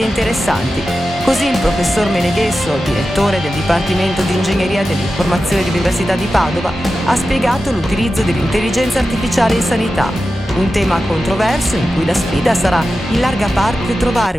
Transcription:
Already playing: C2 G2 C3 G3 C4 C5
0.21 F1 F2 C3 F3 C4 G4, kick, crash
0.54 F1, crash
0.87 F2 F5, crash
1.20 F1 F2 C3 F3, crash
1.36 F5
1.53 F1, snare, crash
1.87 F1, kick, crash
2.02 F5
2.20 C1, crash
2.51 F2 C3 F3 C5, crash
2.85 G1 G2 D3 G3 D4 G4 D5, kick, crash
3.19 G1 G5, crash
3.52 G1, crash
3.85 G1 G2 D3 G3, crash
4.19 G1, snare, crash
4.52 F2, kick, crash
4.85 G1, crash
5.16 D1 G2 D3 G3, snare
5.35 floor tom
5.51 C1 C2 G2 C3 C4 G4 D5, kick, crash
5.85 A#1 A#2 F3 A#3, kick
6.18 crash
6.35 D#1 D#2 A#2, kick
6.51 F1 F2 C3 F3
6.85 kick, snare, crash
7.49 C1 C2 G2 D5, crash
7.83 A#1 A#2 F3, kick
8.00 C1 C2 G2
8.16 C1 C2 G2 C3, kick, crash
8.49 A#1 A#2 F3 A#3
8.83 crash
9.00 D#1 D#2 A#2, kick
9.14 F1 F2 C3 F3 G4
9.50 kick, snare, crash
10.00 snare
10.15 C1 C2 G2 D5, crash
10.48 A#1 A#2 F3, kick
10.65 C1 C2 G2
10.82 C1 C2 G2 C3, kick, crash
11.14 A#1 A#2 F3 A#3
11.49 crash
11.65 D#1 D#2 A#2, kick
11.80 F1 F2 C3 F3
12.15 kick, snare, crash
12.64 F1 F2 C3 D5, kick
12.81 A#1 A#2 F3, crash
12.97 F1 F2 C3
13.14 C1 C2 G2 C3, kick
13.47 C1 C2 G2 C3, kick, crash
13.80 A#1 A#2 F3 A#3
14.15 crash

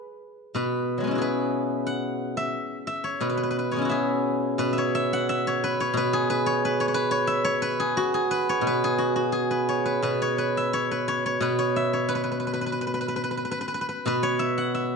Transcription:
Already playing: G#4 B4
0.55 B2 B4
0.98 F#3 G#3
1.04 B3 C#4
1.11 E4
1.15 F#4 G#4
1.21 B4
1.87 F#5
2.37 E5
2.87 E5
3.04 C#5
3.21 B2 B4
3.29 B4
3.37 B4
3.43 B4
3.51 B4
3.59 B4
3.71 G#3 C#5
3.76 B3 C#4
3.82 E4 F#4
3.89 G#4 E5
4.58 B2 B4
4.73 E5
4.78 C#5
4.95 E5
5.13 F#5
5.29 E5
5.47 C#5
5.64 B4
5.80 C#5
5.94 B2 B4
6.13 G#4
6.30 B4
6.46 C#5
6.65 B4
6.80 C#5
6.88 C#5
6.94 B4
7.11 C#5
7.27 E5
7.44 C#5
7.62 B4
7.80 G#4
7.97 F#4
8.14 G#4
8.31 B4
8.49 C#5
8.61 B2
8.67 B4
8.84 G#4
8.98 F#4
9.16 F#4
9.32 G#4
9.51 B4
9.69 C#5
9.86 B4
10.02 B2 B4
10.22 C#5
10.38 B4
10.57 E5
10.73 C#5
10.91 B4
11.08 C#5
11.26 C#5
11.41 B2 B4
11.59 C#5
11.76 E5
11.93 C#5
12.09 B4
12.15 B4
12.24 B4
12.31 B4
12.40 B4
12.47 B4
12.53 B4
12.61 B4
12.66 B4
12.72 B4
12.81 B4
12.87 B4
12.94 B4
13.01 B4
13.08 B4
13.16 B4
13.24 B4
13.31 B4
13.37 B4
13.45 B4
13.51 B4
13.61 B4
13.68 B4
13.74 B4
13.81 B4
13.89 B4
14.06 B2 B4
14.23 C#5
14.39 E5
14.58 F#5
14.75 E5

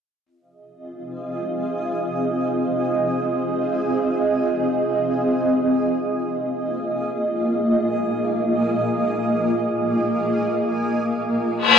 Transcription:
11.56 reverse cymbal

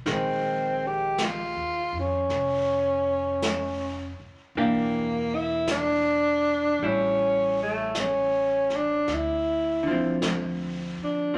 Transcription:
0.06 A#1 D#3 G#3, brush sweep, snare
0.10 C4
0.87 G4
1.18 brush sweep, snare, hi-hat pedal
1.25 F4
1.56 D#2
1.93 F2
2.00 C#4
2.29 F1, brush sweep, snare
3.42 brush sweep, snare, hi-hat pedal
4.20 muted upright bass stroke
4.55 E1 E3 A#3 D4 G4, brush sweep
4.60 A#3
5.35 E4
5.67 D4, brush sweep, snare, hi-hat pedal
6.79 A1 G3, brush sweep
6.84 C#4 E4
7.62 A3
7.95 brush sweep, snare, hi-hat pedal
7.99 C#4
8.70 snare
8.76 D4
9.08 D2, brush sweep, snare
9.14 E4
9.83 D3
9.87 F3 C4
10.22 brush sweep, snare, hi-hat pedal
10.98 muted upright bass stroke
11.04 D4
11.34 A1 F3, brush sweep

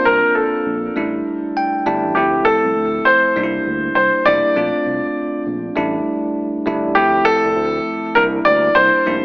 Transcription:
Already playing: A#3 C4 D4 F4
0.05 C2 A#4
0.35 A4
0.66 A#1
0.96 A1 G3 A3 D4 E4
1.57 G5
1.86 G1 G3 A3 D4 E4 A5
2.04 A1
2.15 D2 F3 A3 C4 E4 G4
2.45 A4
2.64 C2
2.76 D2
3.05 C5
3.36 C2 G3 A#3 D4 D#4
3.44 E4
3.66 D2
3.95 C2 C5
4.25 F1 G3 A#3 D4 E4 D5
4.56 A#1 A3 C4 D4 F4
4.86 C2
5.46 A#1
5.76 A1 G3 A3 D4 E4
6.66 G1 G3 A3 D4 E4
6.84 A1
6.95 D2 F3 A3 C4 E4 G4
7.25 A4
7.44 C2
7.56 D2
8.15 C2 G3 A#3 D4 E4 A#4
8.45 D2 D5
8.75 C2 C5
9.06 F1 G3 A#3 D4 E4

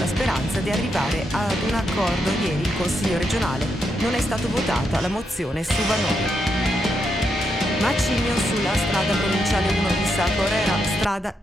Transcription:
Already playing: C2 G2
0.16 C1 C2 G2 C3, kick, ride
0.26 kick
0.35 C1 C2 G2, kick, ride
0.54 G1 C2 G2, kick, ride
0.73 C1 C2 G2, snare, ride
0.91 C1 C2 G2 C3, ride
1.11 C1 C2 G2, kick, ride
1.29 G1 C2 G2, ride
1.48 C1 C2 G2 C3, snare, ride
1.69 F1 C2 G2, kick, ride
1.79 kick
1.87 F#1 F#2 C#3 F#3, kick, ride
2.07 C#1 F#2 C#3 F#3, kick, ride
2.26 G1 G2 D3 G3, snare, ride
2.45 G1 G2 D3, ride
2.63 C1 C2 G2 C3, kick, ride
2.83 G1 C2 G2, ride
3.03 C1 C2 G2, snare, ride
3.22 C1 C2 G2 C3, kick, ride
3.32 kick
3.41 C1 C2 G2, kick, ride
3.61 G1 C2 G2, kick, ride
3.79 C1 C2 G2, snare, ride
3.98 C1 C2 G2 C3, ride
4.18 C1 C2 G2, kick, ride
4.37 G1 C2 G2, ride
4.48 snare
4.54 C1 C2 G2, snare, ride
4.58 C3
4.75 C1 C2 G2, kick, ride
4.85 kick
4.95 kick, crash
5.68 C1 C2 G2 G3 D#4 C5 F5, kick, crash
5.72 C3
5.79 G3 D#4
5.87 G1 G3 D#4 C5 D#5, ride
5.94 G3 D#4
6.02 G3 D#4
6.08 C1 G3 D#4 C5 F5, snare, ride
6.16 G3 D#4
6.24 C2 G3 D#4 D#5 G5
6.28 G3 D#4, ride
6.38 G3 D#4
6.46 B1 G3 D#4, kick, ride
6.55 G3 D#4
6.62 G3 D#4 F5, kick, ride
6.66 G3 G#5
6.71 D#4
6.76 G3 D#4
6.83 C1 G3 D#4 D#5 G5, snare, ride
6.92 G3 D#4
7.00 G3 D#4 D5, ride
7.05 G3 D#4 F5
7.14 G3 D#4
7.21 C1 C2 G3 D#4 D#5 G5, kick, ride
7.25 G2 C3
7.31 G3 D#4
7.38 C1 G3 D#4, ride
7.46 G3 D#4
7.53 G3 D#4
7.60 C1 G3 D#4 C5, snare, ride
7.65 D#5
7.69 G3 D#4
7.76 C1 G3 D#4
7.81 G3 D#4, ride
7.91 G3 D#4
7.98 C1 G3 D#4, kick, ride
8.07 G3 D#4
8.14 G3 D#4, kick
8.18 G3 D#4, ride
8.28 G3 D#4
8.35 C1 G3 D#4, snare, ride
8.43 G3 D#4
8.51 G1 G3 D#4
8.56 G3 D#4, ride
8.67 G3 D#4
8.73 G#1 G#2 D#3 G#3 D#4 G#4 C5 F5, kick, ride
8.82 D#4 G#4
8.89 D#2 D#4 G#4 C5
8.93 D#5, snare, ride
8.98 D#4 G#4
9.05 D#4 G#4
9.10 G#1 D#4 G#4 C5 F5, snare, ride
9.21 D#4 G#4
9.28 G#2 D#4 G#4 D#5, ride
9.34 D#4 G#4 G5
9.43 D#4 G#4
9.49 F2 D#4 G#4, kick, ride
9.58 D#4 G#4
9.65 D#4 G#4
9.69 D#4 F5 G#5, kick, ride
9.73 G#4
9.81 D#4 G#4
9.88 G#1 D#4 G#4 D#5 G#5, snare, ride
9.95 D#4 G#4
10.03 D#4 G#4 F5
10.08 D#4 G#4 D5, ride
10.18 D#4 G#4
10.27 G#1 G#2 D#3 G#3 D#4 G#4 C5 D#5, kick, ride
10.35 D#4 G#4
10.42 G#1 D#4 G#4
10.47 D#4 G#4, snare, ride
10.57 D#4 G#4
10.65 G#1 D#4 G#4 D#5 G#5, snare, ride
10.73 D#4 G#4
10.81 D#4 G#4, ride
10.85 G#1 D#4 G#4
10.96 D#4 G#4

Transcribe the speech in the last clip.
la speranza di arrivare ad un accordo. Ieri il Consiglio regionale non è stato votata la mozione su Vanoi. Macigno sulla strada provinciale 1 bis a Corera, strada